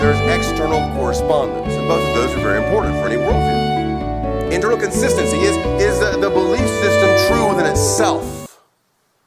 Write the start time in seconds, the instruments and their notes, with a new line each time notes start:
Already playing: harmonium A3 B3 G4
0.02 upright bass G1, nylon-string guitar A3, violin D5
0.25 nylon-string guitar B3
0.48 nylon-string guitar E4
0.72 upright bass D2, nylon-string guitar D4, violin F#5
0.95 nylon-string guitar C#4, violin B4
1.18 upright bass G1, nylon-string guitar D4
1.42 nylon-string guitar E4
1.65 upright bass D2, harmonium D3 F#4, nylon-string guitar A3, violin C#5
1.89 nylon-string guitar B3
2.13 nylon-string guitar E4
2.36 upright bass A1, nylon-string guitar D4, violin D5
2.60 nylon-string guitar C#4
2.83 upright bass D2, nylon-string guitar D4, violin D5
3.06 nylon-string guitar E4
3.29 upright bass D2, nylon-string guitar A3, violin F#5
3.53 nylon-string guitar B3
3.76 nylon-string guitar E4
4.00 upright bass A1, nylon-string guitar D4
4.23 nylon-string guitar C#4, violin A4
4.47 upright bass D2, nylon-string guitar D4
4.71 nylon-string guitar E4
4.94 upright bass E2, harmonium G3 E4, nylon-string guitar A3, violin B4
5.18 nylon-string guitar B3, violin C#5
5.41 nylon-string guitar E4
5.64 upright bass B1, nylon-string guitar D4, violin B4
5.88 nylon-string guitar C#4
6.11 upright bass E2, nylon-string guitar D4, violin B4
6.35 nylon-string guitar E4
6.58 upright bass G2, nylon-string guitar A3, harmonium B4, violin D5
6.82 nylon-string guitar B3
7.05 nylon-string guitar E4, french horn F#4
7.28 upright bass D2, nylon-string guitar D4, french horn G4
7.51 nylon-string guitar C#4
7.75 upright bass G2, nylon-string guitar D4, french horn A4
7.86 french horn G4
7.98 nylon-string guitar E4
8.22 upright bass D2, nylon-string guitar B3, violin C#5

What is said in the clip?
there's external correspondence. And both of those are very important for any worldview. Internal consistency is, is the, the belief system true within itself?